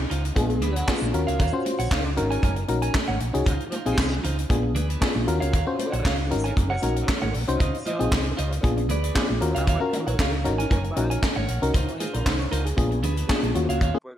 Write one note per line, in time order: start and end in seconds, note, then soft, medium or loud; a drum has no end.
0.10 0.30 C#2 medium
0.10 0.27 D#4 medium
0.10 0.24 F4 medium
0.10 0.23 C5 medium
0.10 closed hi-hat medium
0.24 muted clean electric guitar stroke soft
0.24 closed hi-hat medium
0.36 0.63 A#1 loud
0.36 0.58 B3 medium
0.36 0.58 D4 medium
0.36 0.58 F4 medium
0.36 0.58 G#4 medium
0.36 muted clean electric guitar stroke soft
0.36 kick loud
0.36 closed hi-hat medium
0.36 muted conga medium
0.50 muted clean electric guitar stroke soft
0.50 closed hi-hat soft
0.62 0.81 D2 medium
0.62 0.76 D4 medium
0.62 0.75 G#4 medium
0.62 0.74 B4 medium
0.62 closed hi-hat medium
0.62 muted conga medium
0.62 low conga medium
0.76 0.86 D4 medium
0.76 0.87 G#4 medium
0.76 0.87 B4 medium
0.76 closed hi-hat medium
0.87 1.13 B3 medium
0.87 1.04 D4 medium
0.87 1.14 D4 medium
0.87 1.12 F4 medium
0.87 1.14 G#4 medium
0.87 1.01 G#4 medium
0.87 1.00 B4 medium
0.87 kick loud
0.87 snare loud
0.87 clap medium
0.87 high conga medium
1.01 1.11 A#1 medium
1.01 muted clean electric guitar stroke medium
1.01 high conga medium
1.13 1.24 D#2 loud
1.13 1.45 C#4 medium
1.13 1.45 F4 medium
1.13 1.45 F#4 medium
1.13 1.45 A#4 medium
1.13 muted clean electric guitar stroke soft
1.13 closed hi-hat medium
1.27 1.37 C#2 medium
1.27 1.38 F#4 soft
1.27 1.39 C#5 medium
1.27 1.39 F5 medium
1.27 closed hi-hat medium
1.39 1.50 D#2 loud
1.39 1.56 F#4 medium
1.39 1.53 C#5 medium
1.39 1.52 F5 medium
1.39 kick loud
1.39 closed hi-hat loud
1.53 1.80 C#4 medium
1.53 1.80 F4 medium
1.53 1.81 F#4 medium
1.53 1.81 C5 loud
1.53 muted clean electric guitar stroke soft
1.65 muted clean electric guitar stroke soft
1.65 closed hi-hat medium
1.65 muted conga medium
1.79 1.88 A#1 medium
1.79 1.90 F#4 soft
1.79 1.91 C#5 medium
1.79 1.91 F#5 medium
1.79 closed hi-hat medium
1.91 2.19 C#2 medium
1.91 2.08 F#4 medium
1.91 2.05 C#5 medium
1.91 2.03 F5 medium
1.91 kick loud
1.91 snare loud
1.91 clap medium
1.91 high conga medium
2.05 muted clean electric guitar stroke soft
2.17 2.36 G#1 medium
2.17 2.59 C#4 medium
2.17 2.59 D#4 medium
2.17 2.59 F#4 medium
2.17 2.59 A#4 loud
2.17 muted clean electric guitar stroke soft
2.17 closed hi-hat medium
2.31 2.41 A#4 medium
2.31 2.42 C#5 medium
2.31 2.42 G#5 medium
2.31 closed hi-hat soft
2.43 2.62 F#1 loud
2.43 2.59 A#4 medium
2.43 2.56 C#5 medium
2.43 2.56 G#5 medium
2.43 kick loud
2.43 closed hi-hat medium
2.43 muted conga medium
2.56 muted clean electric guitar stroke medium
2.56 closed hi-hat soft
2.68 2.88 A#1 medium
2.68 2.96 C#4 medium
2.68 2.96 D#4 medium
2.68 2.97 F#4 medium
2.68 2.97 A#4 loud
2.68 muted clean electric guitar stroke soft
2.68 closed hi-hat medium
2.68 muted conga medium
2.82 2.93 A#4 soft
2.82 2.94 C#5 medium
2.82 2.94 G#5 medium
2.82 closed hi-hat medium
2.94 muted clean electric guitar stroke soft
2.94 kick loud
2.94 snare loud
2.94 clap medium
2.94 high conga medium
3.08 3.18 G#1 medium
3.08 3.19 A#4 medium
3.08 3.20 C#5 medium
3.08 3.20 F#5 medium
3.08 high conga medium
3.20 3.31 A#1 medium
3.20 muted clean electric guitar stroke soft
3.20 closed hi-hat medium
3.33 3.44 C2 medium
3.33 3.46 C#4 medium
3.33 3.46 D#4 medium
3.33 3.46 F#4 medium
3.33 3.46 G#4 loud
3.33 muted clean electric guitar stroke soft
3.33 closed hi-hat medium
3.46 3.57 C#2 loud
3.46 3.63 D#4 medium
3.46 3.63 F4 medium
3.46 3.64 C5 loud
3.46 kick loud
3.46 closed hi-hat loud
3.46 muted conga soft
3.60 closed hi-hat soft
3.72 3.85 D#4 medium
3.72 3.86 F4 medium
3.72 3.85 C5 medium
3.72 closed hi-hat medium
3.72 muted conga medium
3.86 3.95 A#1 medium
3.86 4.13 C4 medium
3.86 4.13 D#4 medium
3.86 3.99 D#4 soft
3.86 4.13 F4 medium
3.86 3.98 F4 medium
3.86 4.14 G#4 loud
3.86 3.98 C5 medium
3.86 closed hi-hat medium
3.98 4.17 C2 medium
3.98 kick loud
3.98 snare loud
3.98 clap medium
3.98 high conga medium
4.12 muted clean electric guitar stroke soft
4.24 4.43 C#2 medium
4.24 4.40 D#4 medium
4.24 4.38 F4 medium
4.24 4.36 C5 medium
4.24 closed hi-hat medium
4.38 muted clean electric guitar stroke medium
4.38 closed hi-hat medium
4.50 4.76 A#1 loud
4.50 4.72 B3 medium
4.50 4.72 D4 medium
4.50 4.72 F4 medium
4.50 4.72 G#4 loud
4.50 muted clean electric guitar stroke soft
4.50 kick loud
4.50 closed hi-hat medium
4.50 muted conga medium
4.63 muted clean electric guitar stroke soft
4.75 4.95 D2 medium
4.75 4.90 D4 medium
4.75 4.89 G#4 loud
4.75 4.88 B4 medium
4.75 closed hi-hat medium
4.75 muted conga medium
4.75 low conga medium
4.89 5.00 D4 medium
4.89 5.01 G#4 medium
4.89 5.01 B4 medium
4.89 closed hi-hat medium
5.01 5.27 B3 medium
5.01 5.18 D4 medium
5.01 5.27 D4 medium
5.01 5.26 F4 medium
5.01 5.28 G#4 medium
5.01 5.15 G#4 medium
5.01 5.14 B4 medium
5.01 kick loud
5.01 snare loud
5.01 clap medium
5.01 high conga medium
5.15 5.25 A#1 medium
5.15 muted clean electric guitar stroke medium
5.15 high conga medium
5.27 5.38 D#2 loud
5.27 5.59 C#4 medium
5.27 5.59 F4 medium
5.27 5.59 F#4 medium
5.27 5.59 A#4 loud
5.27 muted clean electric guitar stroke soft
5.27 closed hi-hat medium
5.40 5.50 C#2 medium
5.40 5.52 F#4 soft
5.40 5.53 C#5 medium
5.40 5.53 F5 medium
5.40 closed hi-hat medium
5.53 5.64 D#2 loud
5.53 5.70 F#4 medium
5.53 5.67 C#5 medium
5.53 5.66 F5 medium
5.53 kick loud
5.53 closed hi-hat loud
5.67 5.94 C#4 medium
5.67 5.94 F4 medium
5.67 5.95 F#4 medium
5.67 5.95 C5 loud
5.67 muted clean electric guitar stroke soft
5.79 muted clean electric guitar stroke soft
5.79 closed hi-hat medium
5.79 muted conga medium
5.92 6.02 A#1 medium
5.92 6.03 F#4 medium
5.92 6.04 C#5 medium
5.92 6.04 F#5 medium
5.92 closed hi-hat soft
6.04 6.33 C#2 medium
6.04 6.21 F#4 medium
6.04 6.19 C#5 medium
6.04 6.17 F5 loud
6.04 kick loud
6.04 snare loud
6.04 clap medium
6.04 high conga medium
6.18 muted clean electric guitar stroke soft
6.30 6.50 G#1 loud
6.30 6.73 C#4 medium
6.30 6.73 D#4 medium
6.30 6.73 F#4 medium
6.30 6.73 A#4 medium
6.30 muted clean electric guitar stroke soft
6.30 closed hi-hat medium
6.44 6.55 A#4 soft
6.44 6.56 C#5 medium
6.44 6.56 G#5 medium
6.44 closed hi-hat medium
6.56 6.76 F#1 medium
6.56 muted clean electric guitar stroke soft
6.56 kick loud
6.56 closed hi-hat medium
6.56 muted conga medium
6.70 6.81 A#4 medium
6.70 6.82 C#5 medium
6.70 6.83 F#5 medium
6.82 7.02 A#1 medium
6.82 7.10 C#4 medium
6.82 7.10 D#4 medium
6.82 7.10 F#4 medium
6.82 6.96 A#4 medium
6.82 7.10 A#4 medium
6.82 6.96 C#5 medium
6.82 6.95 F#5 medium
6.82 closed hi-hat medium
6.82 muted conga medium
6.96 muted clean electric guitar stroke soft
6.96 closed hi-hat medium
7.08 muted clean electric guitar stroke soft
7.08 kick loud
7.08 snare loud
7.08 clap medium
7.08 high conga medium
7.22 7.32 G#1 medium
7.22 7.33 A#4 medium
7.22 7.33 C#5 medium
7.22 7.34 F#5 medium
7.22 high conga medium
7.34 7.45 A#1 medium
7.34 muted clean electric guitar stroke soft
7.34 open hi-hat medium
7.48 7.57 C2 medium
7.48 7.60 C#4 medium
7.48 7.60 D#4 medium
7.48 7.60 F#4 medium
7.48 7.61 C5 loud
7.48 muted clean electric guitar stroke soft
7.48 closed hi-hat medium
7.60 7.71 C#2 loud
7.60 7.76 F4 medium
7.60 7.77 C5 medium
7.60 7.77 D#5 medium
7.60 kick loud
7.60 closed hi-hat medium
7.60 muted conga soft
7.74 closed hi-hat soft
7.86 7.99 F4 medium
7.86 7.99 C5 medium
7.86 7.98 D#5 medium
7.86 closed hi-hat medium
7.86 muted conga medium
7.99 8.09 A#1 medium
7.99 8.27 C4 medium
7.99 8.27 D#4 medium
7.99 8.27 F4 medium
7.99 8.12 F4 soft
7.99 8.27 G#4 medium
7.99 8.12 C5 medium
7.99 8.11 D#5 medium
7.99 closed hi-hat medium
8.11 8.31 C2 medium
8.11 kick loud
8.11 snare loud
8.11 clap medium
8.11 high conga medium
8.25 muted clean electric guitar stroke soft
8.37 8.57 C#2 medium
8.37 8.54 F4 medium
8.37 8.51 C5 medium
8.37 8.50 D#5 medium
8.37 closed hi-hat medium
8.51 muted clean electric guitar stroke soft
8.51 closed hi-hat medium
8.63 8.90 A#1 loud
8.63 8.86 B3 medium
8.63 8.86 D4 medium
8.63 8.86 F4 medium
8.63 8.86 G#4 loud
8.63 muted clean electric guitar stroke soft
8.63 kick loud
8.63 closed hi-hat medium
8.63 muted conga medium
8.77 muted clean electric guitar stroke soft
8.77 closed hi-hat soft
8.89 9.09 D2 medium
8.89 9.04 G#4 medium
8.89 9.03 B4 medium
8.89 9.02 D5 medium
8.89 closed hi-hat medium
8.89 muted conga medium
8.89 low conga medium
9.03 9.14 G#4 medium
9.03 9.15 B4 medium
9.03 9.15 D5 medium
9.03 closed hi-hat medium
9.15 9.41 B3 medium
9.15 9.41 D4 medium
9.15 9.40 F4 medium
9.15 9.32 G#4 medium
9.15 9.41 G#4 medium
9.15 9.29 B4 medium
9.15 9.28 D5 medium
9.15 kick loud
9.15 snare loud
9.15 clap medium
9.15 high conga medium
9.29 9.39 A#1 medium
9.29 muted clean electric guitar stroke medium
9.29 high conga medium
9.41 9.52 D#2 loud
9.41 9.72 C#4 medium
9.41 9.73 F4 medium
9.41 9.73 F#4 medium
9.41 9.73 A#4 loud
9.41 muted clean electric guitar stroke soft
9.41 closed hi-hat medium
9.55 9.64 C#2 medium
9.55 9.66 F#4 medium
9.55 9.67 C#5 medium
9.55 9.67 F5 medium
9.55 closed hi-hat medium
9.67 9.78 D#2 loud
9.67 9.84 F#4 medium
9.67 9.81 C#5 medium
9.67 9.80 F5 medium
9.67 kick loud
9.67 closed hi-hat loud
9.67 muted conga soft
9.80 10.08 C#4 medium
9.80 10.08 F4 medium
9.80 10.08 F#4 medium
9.80 10.08 A#4 loud
9.80 muted clean electric guitar stroke soft
9.93 muted clean electric guitar stroke soft
9.93 closed hi-hat medium
9.93 muted conga medium
10.07 10.16 A#1 medium
10.07 10.17 F#4 soft
10.07 10.19 C#5 medium
10.07 10.18 F#5 medium
10.07 closed hi-hat soft
10.19 10.47 C#2 medium
10.19 10.35 F#4 medium
10.19 10.33 C#5 medium
10.19 10.31 F5 medium
10.19 kick loud
10.19 snare loud
10.19 clap medium
10.19 high conga medium
10.32 muted clean electric guitar stroke soft
10.44 10.64 G#1 loud
10.44 10.87 C#4 medium
10.44 10.87 D#4 medium
10.44 10.87 F#4 medium
10.44 10.87 A#4 loud
10.44 muted clean electric guitar stroke soft
10.44 closed hi-hat medium
10.58 10.69 A#4 medium
10.58 10.70 C#5 medium
10.58 10.70 G#5 medium
10.58 closed hi-hat medium
10.70 10.90 F#1 medium
10.70 10.87 A#4 medium
10.70 10.84 C#5 medium
10.70 10.84 G#5 medium
10.70 kick loud
10.70 closed hi-hat medium
10.70 muted conga medium
10.84 muted clean electric guitar stroke soft
10.84 closed hi-hat soft
10.96 11.16 A#1 medium
10.96 11.24 C#4 medium
10.96 11.24 D#4 medium
10.96 11.24 F#4 medium
10.96 11.24 A#4 loud
10.96 muted clean electric guitar stroke soft
10.96 closed hi-hat medium
10.96 muted conga soft
11.10 11.21 A#4 soft
11.10 11.22 C#5 medium
11.10 11.22 G#5 medium
11.10 closed hi-hat medium
11.22 muted clean electric guitar stroke soft
11.22 kick loud
11.22 snare loud
11.22 clap medium
11.22 high conga medium
11.36 11.45 G#1 medium
11.36 11.47 A#4 medium
11.36 11.48 C#5 medium
11.36 11.49 F#5 medium
11.36 high conga medium
11.48 11.59 A#1 medium
11.48 11.62 A#4 medium
11.48 11.62 C#5 medium
11.48 11.61 F#5 medium
11.48 closed hi-hat medium
11.62 11.71 C2 medium
11.62 11.74 C#4 medium
11.62 11.74 D#4 medium
11.62 11.74 F#4 medium
11.62 11.75 A#4 loud
11.62 muted clean electric guitar stroke soft
11.62 closed hi-hat medium
11.74 11.84 C#2 loud
11.74 11.90 D#4 medium
11.74 11.91 F4 medium
11.74 11.91 C5 medium
11.74 kick loud
11.74 closed hi-hat medium
11.74 muted conga soft
11.88 closed hi-hat soft
12.00 12.13 D#4 medium
12.00 12.13 F4 medium
12.00 12.13 G#4 medium
12.00 12.12 C5 medium
12.00 closed hi-hat medium
12.00 muted conga medium
12.13 12.23 A#1 medium
12.13 12.26 D#4 medium
12.13 12.26 F4 medium
12.13 12.25 A#4 medium
12.13 12.25 C5 medium
12.13 closed hi-hat soft
12.26 12.39 C5 medium
12.26 kick loud
12.26 snare loud
12.26 clap medium
12.26 high conga medium
12.40 12.51 C#5 medium
12.40 muted clean electric guitar stroke soft
12.51 12.71 C#2 medium
12.51 12.68 D#4 medium
12.51 12.66 F4 medium
12.51 12.65 A#4 medium
12.51 12.64 C5 medium
12.51 closed hi-hat medium
12.65 12.76 G#4 medium
12.65 muted clean electric guitar stroke soft
12.65 closed hi-hat medium
12.77 13.04 A#1 loud
12.77 12.99 B3 medium
12.77 12.99 D4 medium
12.77 13.00 F4 medium
12.77 13.00 G#4 loud
12.77 muted clean electric guitar stroke soft
12.77 kick loud
12.77 closed hi-hat medium
12.77 muted conga medium
12.91 muted clean electric guitar stroke soft
12.91 closed hi-hat soft
13.03 13.22 D2 medium
13.03 13.18 D4 medium
13.03 13.17 G#4 medium
13.03 13.16 B4 medium
13.03 closed hi-hat medium
13.03 muted conga medium
13.03 low conga medium
13.17 13.28 D4 soft
13.17 13.29 G#4 medium
13.17 13.29 B4 medium
13.17 closed hi-hat medium
13.29 13.55 B3 medium
13.29 13.55 D4 medium
13.29 13.46 D4 medium
13.29 13.54 F4 medium
13.29 13.55 G#4 loud
13.29 13.43 G#4 medium
13.29 13.42 B4 medium
13.29 kick loud
13.29 snare loud
13.29 clap medium
13.29 high conga medium
13.43 13.52 A#1 medium
13.43 muted clean electric guitar stroke medium
13.43 closed hi-hat soft
13.43 high conga medium
13.55 13.65 D#2 loud
13.55 13.86 A#3 medium
13.55 13.86 C#4 medium
13.55 13.86 F4 medium
13.55 13.87 F#4 medium
13.55 muted clean electric guitar stroke soft
13.55 closed hi-hat medium
13.69 13.78 C#2 medium
13.69 13.80 F#4 soft
13.69 13.81 C#5 medium
13.69 13.81 F5 medium
13.69 closed hi-hat medium
13.81 13.91 D#2 loud
13.81 13.97 F#4 medium
13.81 13.95 C#5 medium
13.81 13.94 F5 medium
13.81 kick loud
13.81 closed hi-hat medium
13.94 13.99 A#3 loud
13.94 13.99 C#4 medium
13.94 13.99 F4 medium
13.94 13.99 G#4 loud
13.94 muted clean electric guitar stroke soft